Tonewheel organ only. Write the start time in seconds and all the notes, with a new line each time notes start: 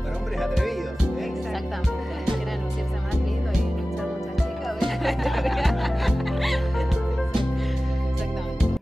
Already playing: A3 C4 F4 C5
0.99 F#3 D4 F#4 C5
3.53 G3 D4 F4 B4
6.08 A3 C4 F4 C5
7.34 G3 C4 E4 C5
8.60 A3 C4 F4 C5